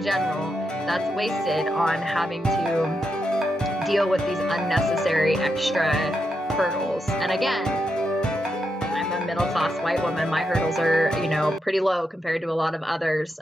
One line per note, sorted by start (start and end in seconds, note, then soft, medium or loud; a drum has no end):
0.00 2.44 G2 medium
0.00 0.11 C4 soft
0.00 0.11 A4 soft
0.00 0.11 B4 soft
0.11 0.21 C3 medium
0.11 0.22 D3 medium
0.11 0.21 A3 medium
0.11 0.20 F#4 medium
0.11 0.31 F#5 loud
0.21 0.31 D3 soft
0.21 0.32 A3 soft
0.21 0.32 F#4 soft
0.32 0.41 C3 soft
0.32 0.42 D3 medium
0.32 0.42 A3 soft
0.32 0.40 F#4 medium
0.42 0.68 D3 soft
0.42 0.69 A3 soft
0.42 0.69 F#4 soft
0.52 0.71 E5 medium
0.69 0.80 C3 medium
0.69 0.80 D3 medium
0.69 0.80 A3 medium
0.69 0.79 F#4 medium
0.69 0.92 F#5 medium
0.80 0.89 D3 soft
0.80 0.89 A3 soft
0.80 0.90 F#4 soft
0.89 0.99 C3 medium
0.89 1.00 D3 soft
0.89 0.99 A3 medium
0.89 0.98 F#4 soft
0.89 1.11 E5 medium
0.99 1.27 D3 soft
0.99 1.27 A3 soft
0.99 1.27 F#4 soft
1.10 1.28 F#5 medium
1.27 1.38 B2 medium
1.27 1.38 D3 medium
1.27 1.38 A3 medium
1.27 1.37 G4 medium
1.27 1.60 G5 loud
1.39 1.49 D3 soft
1.39 1.49 A3 soft
1.39 1.49 G4 soft
1.49 1.58 B2 soft
1.49 1.59 D3 soft
1.49 1.58 A3 medium
1.49 1.57 G4 soft
1.58 1.86 D3 soft
1.58 1.86 A3 soft
1.58 1.86 G4 medium
1.58 1.64 A5 medium
1.63 1.91 G5 medium
1.87 1.97 B2 medium
1.87 1.97 D3 medium
1.87 1.96 A3 medium
1.87 1.95 G4 medium
1.87 1.95 F#5 soft
1.94 2.07 A3 soft
1.94 2.06 G4 soft
1.94 2.26 G5 medium
1.98 2.07 D3 soft
2.07 2.16 B2 soft
2.07 2.17 D3 medium
2.07 2.16 A3 medium
2.07 2.15 G4 medium
2.16 2.44 D3 soft
2.16 2.45 A3 soft
2.16 2.44 G4 medium
2.45 2.55 G2 medium
2.45 7.07 G2 medium
2.45 2.55 D3 medium
2.45 2.55 B3 medium
2.45 2.54 G4 medium
2.45 2.67 G5 loud
2.45 bodhran medium
2.55 2.65 D3 soft
2.55 2.66 B3 soft
2.55 2.65 G4 soft
2.65 2.75 G2 soft
2.65 2.75 D3 soft
2.65 2.75 B3 medium
2.65 2.74 G4 medium
2.65 2.85 E5 medium
2.65 bodhran medium
2.75 3.02 D3 soft
2.75 3.03 B3 soft
2.75 3.03 G4 soft
2.84 3.03 F#5 medium
2.84 bodhran soft
3.01 3.13 G2 medium
3.01 3.13 D3 medium
3.01 3.12 B3 medium
3.01 3.11 G4 medium
3.01 3.24 G5 medium
3.01 bodhran medium
3.12 3.22 D3 soft
3.12 3.23 B3 soft
3.12 3.23 G4 medium
3.22 3.32 G2 soft
3.22 3.33 D3 soft
3.22 3.32 B3 medium
3.22 3.31 G4 soft
3.22 3.43 E5 medium
3.32 3.59 D3 soft
3.32 3.60 B3 soft
3.32 3.60 G4 medium
3.42 3.60 D5 medium
3.42 bodhran medium
3.59 3.70 A2 medium
3.59 3.71 D3 medium
3.59 3.70 A3 medium
3.59 3.68 F#4 medium
3.59 3.83 F#5 medium
3.59 bodhran medium
3.70 3.81 D3 soft
3.70 3.81 A3 soft
3.70 3.81 F#4 soft
3.81 3.90 A2 soft
3.81 3.91 D3 soft
3.81 3.90 A3 soft
3.81 3.89 F#4 soft
3.81 3.99 E5 medium
3.81 bodhran medium
3.90 4.18 D3 soft
3.90 4.18 A3 soft
3.90 4.18 F#4 medium
4.00 4.17 D5 medium
4.00 bodhran soft
4.19 4.29 A2 medium
4.19 4.29 D3 medium
4.19 4.29 A3 medium
4.19 4.27 F#4 medium
4.19 4.59 D5 medium
4.19 bodhran medium
4.29 4.39 D3 soft
4.29 4.40 A3 soft
4.29 4.39 F#4 soft
4.39 4.48 A2 soft
4.39 4.49 D3 medium
4.39 4.48 A3 medium
4.39 4.48 F#4 medium
4.39 bodhran soft
4.49 4.77 D3 soft
4.49 4.77 A3 soft
4.49 4.77 F#4 medium
4.58 4.79 F#5 loud
4.58 bodhran medium
4.77 4.87 G2 medium
4.77 4.87 E3 medium
4.77 4.87 C4 medium
4.77 4.86 G4 medium
4.77 4.99 E5 loud
4.77 bodhran medium
4.88 4.97 E3 soft
4.88 4.97 C4 soft
4.88 4.98 G4 soft
4.97 5.07 G2 soft
4.97 5.07 E3 medium
4.97 5.07 C4 medium
4.97 5.06 G4 soft
4.97 5.16 D5 medium
4.97 bodhran medium
5.07 5.34 E3 soft
5.07 5.35 C4 soft
5.07 5.35 G4 medium
5.16 5.33 C5 medium
5.16 bodhran medium
5.34 5.45 G2 medium
5.34 5.45 E3 medium
5.34 5.45 C4 medium
5.34 5.43 G4 medium
5.34 5.75 C5 medium
5.34 bodhran medium
5.45 5.55 E3 soft
5.45 5.56 C4 medium
5.45 5.55 G4 medium
5.55 5.64 G2 soft
5.55 5.65 E3 medium
5.55 5.65 C4 medium
5.55 5.64 G4 medium
5.55 bodhran soft
5.65 5.93 E3 soft
5.65 5.93 C4 medium
5.65 5.93 G4 medium
5.74 5.93 E5 medium
5.74 bodhran medium
5.91 6.03 A2 medium
5.91 6.03 D3 medium
5.91 6.03 A3 medium
5.91 6.02 F#4 medium
5.91 6.14 D5 medium
5.91 bodhran medium
6.03 6.13 D3 soft
6.03 6.13 A3 soft
6.03 6.13 F#4 soft
6.12 6.22 A2 medium
6.12 6.23 D3 medium
6.12 6.22 A3 medium
6.12 6.21 F#4 soft
6.12 6.34 E5 medium
6.12 bodhran medium
6.22 6.49 D3 soft
6.22 6.50 A3 soft
6.22 6.50 F#4 soft
6.32 6.52 F#5 loud
6.32 bodhran medium
6.50 6.60 A2 medium
6.50 6.61 D3 medium
6.50 6.61 A3 medium
6.50 6.60 F#4 medium
6.50 6.83 A5 medium
6.50 bodhran medium
6.61 6.70 D3 soft
6.61 6.70 A3 soft
6.61 6.71 F#4 soft
6.70 6.80 A2 medium
6.70 6.80 D3 medium
6.70 6.80 A3 medium
6.70 6.79 F#4 medium
6.80 7.07 D3 soft
6.80 7.08 A3 soft
6.80 7.08 F#4 soft
7.08 7.18 G2 medium
7.08 11.58 G2 medium
7.08 7.18 D3 medium
7.08 7.18 B3 medium
7.08 7.17 G4 medium
7.08 7.31 G5 loud
7.08 bodhran medium
7.18 7.28 D3 soft
7.18 7.28 B3 soft
7.18 7.29 G4 soft
7.29 7.38 G2 soft
7.29 7.38 D3 soft
7.29 7.38 B3 soft
7.29 7.36 G4 medium
7.29 7.49 E5 medium
7.29 bodhran medium
7.38 7.64 D3 soft
7.38 7.65 B3 soft
7.38 7.65 G4 soft
7.47 7.67 F#5 medium
7.47 bodhran medium
7.65 7.76 G2 medium
7.65 7.76 D3 medium
7.65 7.76 B3 medium
7.65 7.74 G4 medium
7.65 7.90 G5 medium
7.65 bodhran medium
7.76 7.86 D3 soft
7.76 7.86 B3 soft
7.76 7.86 G4 soft
7.87 7.96 G2 soft
7.87 7.96 D3 medium
7.87 7.96 B3 medium
7.87 7.95 G4 soft
7.87 8.07 E5 medium
7.87 bodhran soft
7.96 8.23 D3 soft
7.96 8.24 B3 soft
7.96 8.24 G4 medium
8.06 8.26 D5 medium
8.23 8.34 E3 medium
8.23 8.34 C4 medium
8.23 8.33 A4 medium
8.23 8.32 B4 medium
8.23 8.47 E5 loud
8.23 bodhran medium
8.33 8.43 C4 soft
8.33 8.44 A4 soft
8.33 8.44 B4 soft
8.43 8.53 E3 soft
8.43 8.54 C4 soft
8.43 8.53 A4 medium
8.43 8.52 B4 medium
8.43 8.65 F#5 medium
8.43 bodhran medium
8.53 8.80 C4 soft
8.53 8.80 A4 soft
8.53 8.81 B4 medium
8.63 8.83 G5 medium
8.63 bodhran soft
8.81 8.92 E3 medium
8.81 8.92 C4 medium
8.81 8.91 A4 medium
8.81 8.90 B4 medium
8.81 9.21 A5 medium
8.81 bodhran medium
8.91 9.02 C4 soft
8.91 9.02 A4 soft
8.91 9.02 B4 soft
9.02 9.12 E3 soft
9.02 9.12 C4 medium
9.02 9.11 A4 medium
9.02 9.10 B4 soft
9.02 bodhran soft
9.11 9.39 C4 soft
9.11 9.40 A4 soft
9.11 9.39 B4 soft
9.21 bodhran medium
9.39 9.49 C3 medium
9.39 9.50 D3 medium
9.39 9.49 A3 medium
9.39 9.48 F#4 medium
9.39 9.62 F#5 loud
9.39 bodhran medium
9.49 9.59 D3 soft
9.49 9.59 A3 soft
9.49 9.60 F#4 soft
9.59 9.69 C3 soft
9.59 9.69 D3 medium
9.59 9.68 A3 medium
9.59 9.67 F#4 soft
9.59 9.80 D5 medium
9.59 bodhran medium
9.69 9.96 D3 soft
9.69 9.96 A3 soft
9.69 9.96 F#4 medium
9.79 9.99 E5 medium
9.79 bodhran medium
9.96 10.07 C3 medium
9.96 10.07 D3 medium
9.96 10.06 A3 medium
9.96 10.05 F#4 medium
9.96 10.18 F#5 medium
9.96 bodhran medium
10.07 10.16 D3 soft
10.07 10.17 A3 soft
10.07 10.17 F#4 soft
10.17 10.26 C3 soft
10.17 10.27 D3 medium
10.17 10.26 A3 medium
10.17 10.25 F#4 medium
10.17 10.25 E5 medium
10.17 bodhran soft
10.26 10.54 D3 soft
10.26 10.54 A3 soft
10.26 10.54 F#4 soft
10.37 10.58 F#5 medium
10.37 bodhran medium
10.54 10.65 B2 medium
10.54 10.65 D3 medium
10.54 10.65 A3 medium
10.54 10.63 G4 medium
10.54 11.40 G5 medium
10.54 bodhran medium
10.65 10.75 D3 soft
10.65 10.75 A3 soft
10.65 10.75 G4 soft
10.75 10.84 B2 soft
10.75 10.85 D3 soft
10.75 10.84 A3 medium
10.75 10.83 G4 medium
10.75 bodhran medium
10.84 11.11 D3 soft
10.84 11.11 A3 soft
10.84 11.12 G4 soft
10.94 bodhran medium
11.11 11.22 B2 medium
11.11 11.22 D3 medium
11.11 11.22 A3 medium
11.11 11.21 G4 medium
11.11 bodhran medium
11.22 11.32 D3 soft
11.22 11.33 A3 soft
11.22 11.33 G4 medium
11.32 11.42 B2 medium
11.32 11.42 D3 medium
11.32 11.42 A3 medium
11.32 11.41 G4 medium
11.32 bodhran soft
11.42 11.58 D3 soft
11.42 11.58 A3 medium
11.42 11.58 G4 medium
11.52 bodhran medium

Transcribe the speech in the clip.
general that's wasted on having to deal with these unnecessary extra hurdles. And again, I'm a middle class white woman. My hurdles are, you know, pretty low compared to a lot of others.